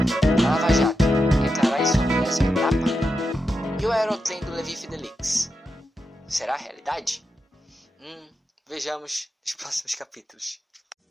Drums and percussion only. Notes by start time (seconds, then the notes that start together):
0.07 snare, closed hi-hat
0.22 kick, closed hi-hat
0.38 snare
0.53 snare, closed hi-hat
0.69 kick, snare, open hi-hat
0.84 closed hi-hat
0.99 kick, closed hi-hat
1.14 closed hi-hat
1.31 kick, closed hi-hat
1.47 closed hi-hat
1.63 snare
1.78 closed hi-hat
1.93 kick, open hi-hat
2.09 snare, closed hi-hat
2.25 closed hi-hat
2.39 kick, closed hi-hat
2.55 snare, closed hi-hat
2.70 kick, closed hi-hat
2.86 snare
3.01 kick, snare, closed hi-hat
3.17 snare, open hi-hat
3.32 closed hi-hat
3.48 kick, closed hi-hat
3.63 closed hi-hat
3.79 kick, closed hi-hat
3.95 closed hi-hat
4.10 snare
4.25 closed hi-hat
4.41 kick, closed hi-hat
4.57 snare, closed hi-hat
4.74 closed hi-hat
4.87 closed hi-hat
5.04 snare, closed hi-hat
5.19 kick, closed hi-hat
5.35 snare
5.50 snare, closed hi-hat
5.66 kick, snare, open hi-hat
5.81 closed hi-hat
5.97 kick, closed hi-hat
6.12 closed hi-hat
6.28 kick, closed hi-hat
6.44 closed hi-hat
6.60 snare
6.76 closed hi-hat
6.91 kick, open hi-hat
7.07 snare, closed hi-hat
7.23 closed hi-hat
7.37 kick, closed hi-hat
7.54 snare, closed hi-hat
7.67 kick, closed hi-hat
7.84 snare
8.00 snare
8.15 snare
8.31 snare